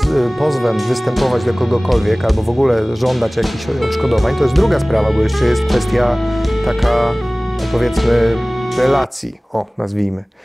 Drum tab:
HH |x-xx-xx-xx-x|x-xx-xx-xx-x|
SD |---o----oo--|---o----oo--|
BD |o----oo----o|o----oo-----|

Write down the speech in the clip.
pozwem występować do kogokolwiek albo w ogóle żądać jakichś odszkodowań, to jest druga sprawa, bo jeszcze jest kwestia taka, powiedzmy, relacji, o, nazwijmy.